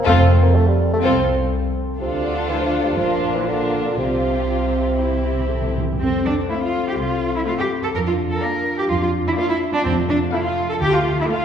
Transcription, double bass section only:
0.07 F1
1.03 C2
2.01 D2
2.98 A#1
3.98 C2
6.00 F2
6.99 C2
7.95 F2
8.90 F2
9.86 F2
10.83 D2

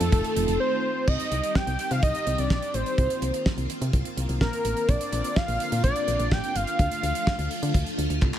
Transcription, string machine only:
Already playing: D#3 A3 C4 F4
1.08 D#3 G3 C4 G4
2.98 A#3 F4
4.89 D3 F4
6.79 F3 A3 F4

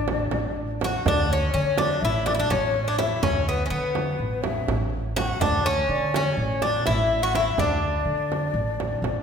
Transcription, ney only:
Already playing: D5
0.81 F#5
1.06 D5
1.25 D5
1.30 C#5
1.54 C#5
1.78 D5
2.02 E5
2.25 D5
2.37 D5
2.51 C#5
3.00 E5
3.23 C#5
3.47 B4
3.71 B4
4.43 E5
5.16 F#5
5.21 G5
5.27 F#5
5.41 D5
5.64 C#5
5.89 D5
6.15 D5
6.26 C#5
6.64 D5
6.86 E5
7.23 F#5
7.35 E5
7.59 D5

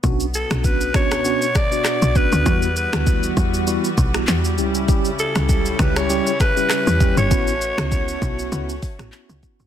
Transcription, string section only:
0.04 B2 B3
2.46 E3 G3 F#4
4.58 C#3 C#4 E4
7.31 A3 F#4

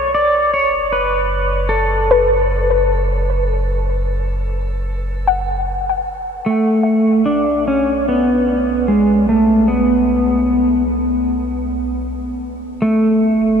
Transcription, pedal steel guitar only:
Already playing: C#5
0.15 D5
0.54 C#5
0.92 B4
1.69 A4
6.46 A3
7.26 D4
7.68 C#4
8.09 B3
8.88 G#3
9.29 A3
9.68 B3
12.82 A3

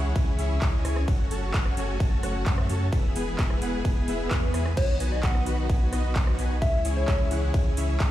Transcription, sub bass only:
Already playing: C#2
0.16 C#2
0.39 C#2
0.62 C#2
0.85 C#2
1.08 F#1
1.31 F#1
1.54 F#1
1.77 F#1
2.00 F#1
2.23 F#1
2.46 F#2
2.69 F#2
2.93 E1
3.16 E1
3.39 E1
3.62 E1
3.85 E1
4.08 E1
4.31 E2
4.54 E2
4.77 B1
5.00 B1
5.23 B1
5.46 B1
5.70 B1
5.93 B1
6.16 B1
6.39 B1
6.62 C#2
6.85 C#2
7.08 C#2
7.31 C#2
7.54 C#2
7.77 C#2
8.00 C#2

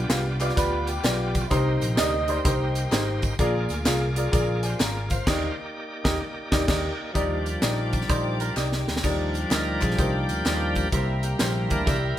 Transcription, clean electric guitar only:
0.42 D5
0.58 B4
0.89 G4
1.98 D#5
2.30 C5
2.45 G4
8.10 C5
8.41 A#4
8.57 G4

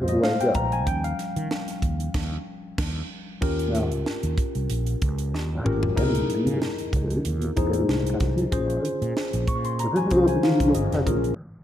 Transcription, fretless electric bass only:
Already playing: F2
0.55 A#1
0.87 D#2
1.36 D#3
1.82 D#2
2.14 D#2
2.78 D#2
3.42 D#2
3.91 C#2
4.23 D#2
4.55 C2
4.70 A#1
5.02 C#2
5.34 D#2
5.66 G#1
5.98 C#2
6.46 C#3
6.93 C#2
7.25 D#2
7.57 E2
7.89 C2
8.21 C2
8.52 A#1
9.02 A#2
9.34 A#1
9.47 A#2
10.12 C2
10.60 C2
10.75 G1
10.92 F1
11.07 A#1

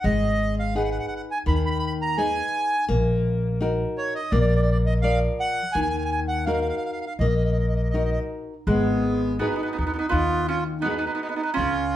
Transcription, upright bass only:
0.04 G#1
1.47 D#2
2.89 A#1
4.32 A#1
5.75 D#2
7.19 A#1
8.67 G#1
9.78 D#2
10.12 D#2
11.57 C#2

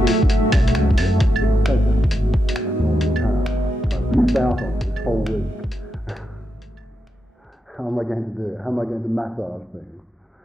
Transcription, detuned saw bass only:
0.53 B1
0.76 C#2
0.99 F#2
1.20 G#1
2.79 D#2
3.24 G#1
3.91 B1
4.14 G#1
5.03 F#1
5.94 G#1
6.84 F#1
7.75 B1
7.97 C#2
8.20 F#2

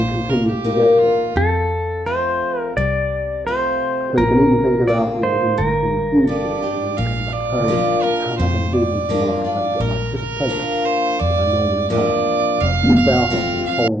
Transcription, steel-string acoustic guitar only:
Already playing: A#2
0.64 A#3 D#4 F4 A#4
1.36 F2
2.06 F3 A3 C4 F4
2.78 C3
3.47 F3 A3 C4 F4
4.18 A#2
4.88 D3 A#3 C4 F4
5.58 G2
6.27 G3 A#3 D4 G4
6.62 D4 G4
6.98 A#2
7.68 F3 A#3 D4 F4
8.03 D4 F4
8.40 F2
9.09 F3 A#3 D4 F4
9.45 D4 F4
9.80 A#2
10.49 F3 A#3 D4 F4
11.20 F2
11.90 F3 A#3 D4 F4
12.60 F2
13.30 F3 A3 C4 F4
13.66 C4 F4

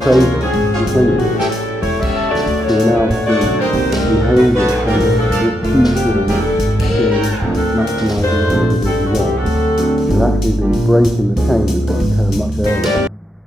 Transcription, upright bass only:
Already playing: C#2
0.54 G#1
0.86 G1
1.18 A1
1.83 E1
2.34 muted upright bass stroke
2.46 D2
2.98 A2
3.10 A2
3.42 B1
3.73 C2
4.04 C2
4.35 B1
4.99 A#1
5.30 F2
5.63 F1
6.27 E1
6.59 G#1
6.91 A1
7.41 A2
7.54 D2
8.17 F2
8.50 A#1
8.81 A1
9.14 C2
9.45 D2
10.09 G1
10.72 A#1
11.05 A#1
11.36 C#2
12.00 G#1
12.32 D2
12.63 D#2
12.95 E2

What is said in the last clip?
craving and clinging to renounce the behaviour that's going to look futurely to maximising whatever it is you want. So actually the break in the chain has got to occur much earlier